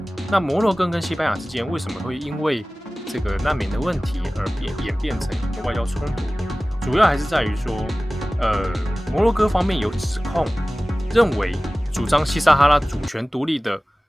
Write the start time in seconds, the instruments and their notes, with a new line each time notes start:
Already playing: synth drone F#3 F#4, riser
0.07 acid bass F#2, closed hi-hat
0.18 acid bass F#2, snare, closed hi-hat
0.28 acid bass F#2, synth stab F#3 A3 C#4, closed hi-hat
0.39 acid bass F#1
0.50 acid bass F#2, closed hi-hat
0.60 acid bass F#1, synth stab F#3 A3 C#4, closed hi-hat
0.71 acid bass F#1, closed hi-hat
0.82 acid bass F#2
0.93 acid bass F#2, closed hi-hat
1.03 acid bass F#2, synth stab F#3 A3 C#4, snare, closed hi-hat
1.14 acid bass F#1, closed hi-hat
1.25 acid bass F#2
1.35 acid bass F#1, synth stab F#3 A3 C#4, snare, closed hi-hat
1.46 acid bass F#1, closed hi-hat
1.57 acid bass F#2, closed hi-hat
1.68 acid bass F#2, synth stab F#3 A3 C#4
1.78 acid bass F#2, closed hi-hat
1.89 acid bass F#1, snare, closed hi-hat
2.00 acid bass F#2, synth stab F#3 A3 C#4, closed hi-hat
2.10 acid bass F#1
2.21 acid bass F#1, closed hi-hat
2.32 synth stab F#3 A3 C#4
2.85 synth stab F#3 A3 C#4
2.96 snare
3.07 snare
3.18 acid bass F#2, synth drone F#3 F#4, kick, closed hi-hat, sub drop
3.28 acid bass F#3, closed hi-hat
3.39 analog synth bass F#1, synth stab F#3 A3 C#4, acid bass F#3, open hi-hat
3.50 analog synth bass F#1, acid bass F#2, cross-stick, closed hi-hat
3.60 acid bass F#2, kick, snare, closed hi-hat
3.71 analog synth bass F#1, synth stab F#3 A3 C#4, acid bass A3, closed hi-hat
3.82 acid bass B2, open hi-hat
3.93 analog synth bass F#1, acid bass F#2, closed hi-hat
4.03 synth stab F#3 A3 C#4, acid bass F#3, kick, closed hi-hat
4.14 acid bass F#3, closed hi-hat
4.25 analog synth bass F#1, acid bass F#2, cross-stick, open hi-hat
4.35 analog synth bass F#1, acid bass F#2, closed hi-hat
4.46 synth stab F#3 A3 C#4, acid bass A3, kick, snare, closed hi-hat
4.57 acid bass B2, cross-stick, closed hi-hat
4.68 analog synth bass F#1, acid bass F#2, cross-stick, open hi-hat
4.78 analog synth bass F#1, synth stab F#3 A3 C#4, acid bass F#3, snare, closed hi-hat
4.89 acid bass F#3, kick, closed hi-hat
5.00 acid bass F#2, closed hi-hat
5.10 analog synth bass F#1, acid bass F#2, synth stab F#3 A3 C#4, kick, open hi-hat
5.21 analog synth bass F#1, acid bass A3, cross-stick, closed hi-hat
5.32 acid bass B2, kick, snare, closed hi-hat
5.43 analog synth bass F#1, acid bass F#2, synth stab F#3 A3 C#4, closed hi-hat
5.53 acid bass F#3, open hi-hat
5.64 analog synth bass F#1, acid bass F#3, cross-stick, closed hi-hat
5.75 acid bass F#2, synth stab F#3 A3 C#4, kick, closed hi-hat
5.86 acid bass F#2, open hi-hat
5.96 analog synth bass F#1, acid bass A3, kick, cross-stick, open hi-hat
6.07 analog synth bass F#1, acid bass B2, closed hi-hat
6.18 acid bass F#2, synth stab F#3 A3 C#4, kick, snare, closed hi-hat
6.28 acid bass F#3, cross-stick, closed hi-hat
6.39 analog synth bass F#2, acid bass F#3, cross-stick, open hi-hat
6.50 analog synth bass F#1, acid bass F#2, synth stab F#3 A3 C#4, snare, closed hi-hat
6.60 acid bass F#2, kick, closed hi-hat
6.71 acid bass A3, closed hi-hat
6.82 analog synth bass F#1, acid bass B2, synth stab F#3 A3 C#4, open hi-hat
6.93 analog synth bass F#1, acid bass F#2, cross-stick, closed hi-hat
7.03 acid bass F#3, kick, snare, closed hi-hat
7.14 analog synth bass F#1, acid bass F#3, synth stab F#3 A3 C#4, closed hi-hat
7.25 acid bass F#2, open hi-hat
7.35 analog synth bass F#1, acid bass F#2, closed hi-hat
7.46 synth stab F#3 A3 C#4, acid bass A3, kick, closed hi-hat
7.57 acid bass B2, closed hi-hat
7.68 analog synth bass F#1, acid bass F#2, cross-stick, open hi-hat
7.78 analog synth bass F#1, acid bass F#3, closed hi-hat
7.89 acid bass F#3, synth stab F#3 A3 C#4, kick, snare, closed hi-hat
8.00 acid bass F#2, cross-stick, closed hi-hat
8.10 analog synth bass F#1, acid bass F#2, cross-stick, open hi-hat
8.21 analog synth bass F#1, synth stab F#3 A3 C#4, acid bass A3, snare, closed hi-hat
8.32 acid bass B2, kick, closed hi-hat
8.43 acid bass F#2, closed hi-hat
8.53 analog synth bass F#1, acid bass F#3, synth stab F#3 A3 C#4, kick, open hi-hat
8.64 analog synth bass F#1, acid bass F#3, cross-stick, closed hi-hat
8.75 acid bass F#2, kick, snare, closed hi-hat
8.85 analog synth bass F#1, acid bass F#2, synth stab F#3 A3 C#4, closed hi-hat
8.96 acid bass A3, open hi-hat
9.07 analog synth bass F#1, acid bass B2, cross-stick, closed hi-hat
9.18 acid bass F#2, synth stab F#3 A3 C#4, kick, closed hi-hat
9.28 acid bass F#3, open hi-hat
9.39 analog synth bass F#1, acid bass F#3, kick, cross-stick, open hi-hat
9.50 analog synth bass F#1, acid bass F#2, closed hi-hat
9.60 acid bass F#2, kick, snare, closed hi-hat
9.71 synth stab F#3 A3 C#4, acid bass A3, cross-stick, closed hi-hat
9.82 analog synth bass F#2, acid bass B2, cross-stick, open hi-hat
9.93 analog synth bass F#1, acid bass F#2, snare, closed hi-hat
10.03 acid bass F#2, kick, closed hi-hat, ride
10.14 acid bass F#3, closed hi-hat, ride
10.25 analog synth bass F#1, acid bass F#3, synth stab F#3 A3 C#4, open hi-hat, ride
10.35 analog synth bass F#1, acid bass F#2, cross-stick, closed hi-hat, ride
10.46 acid bass F#2, kick, snare, closed hi-hat, ride
10.57 analog synth bass F#1, synth stab F#3 A3 C#4, acid bass A3, closed hi-hat, ride
10.68 acid bass B2, open hi-hat, ride
10.78 analog synth bass F#1, acid bass F#2, closed hi-hat, ride
10.89 synth stab F#3 A3 C#4, acid bass F#3, kick, closed hi-hat, ride
11.00 acid bass F#3, closed hi-hat, ride
11.10 analog synth bass F#1, acid bass F#2, cross-stick, open hi-hat, ride
11.21 analog synth bass F#1, acid bass F#2, closed hi-hat, ride
11.32 synth stab F#3 A3 C#4, acid bass A3, kick, snare, closed hi-hat, ride
11.43 acid bass B2, cross-stick, closed hi-hat, ride
11.53 analog synth bass F#1, acid bass F#2, cross-stick, open hi-hat, ride
11.64 analog synth bass F#1, synth stab F#3 A3 C#4, acid bass F#3, snare, closed hi-hat, ride
11.75 acid bass F#3, kick, closed hi-hat, ride
11.86 acid bass F#2, closed hi-hat, ride
11.96 analog synth bass F#1, acid bass F#2, synth stab F#3 A3 C#4, kick, open hi-hat, ride
12.07 analog synth bass F#1, acid bass A3, cross-stick, closed hi-hat, ride
12.18 acid bass B2, kick, snare, closed hi-hat, ride
12.28 analog synth bass F#1, acid bass F#2, synth stab F#3 A3 C#4, closed hi-hat, ride
12.39 acid bass F#3, open hi-hat, ride
12.50 analog synth bass F#1, acid bass F#3, cross-stick, closed hi-hat, ride
12.60 acid bass F#2, synth stab F#3 A3 C#4, kick, closed hi-hat, ride
12.71 acid bass F#2, open hi-hat, ride
12.82 analog synth bass F#1, acid bass A3, kick, cross-stick, open hi-hat, ride
12.93 analog synth bass F#1, acid bass B2, closed hi-hat, ride
13.03 synth stab F#3 A3 C#4, kick, snare, closed hi-hat, ride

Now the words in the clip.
那摩洛哥跟西班牙之间为什么会因为这个难民的问题而变演变成一个外交冲突？主要还是在于说。呃，摩洛哥方面有指控，认为主张西撒哈拉主权独立的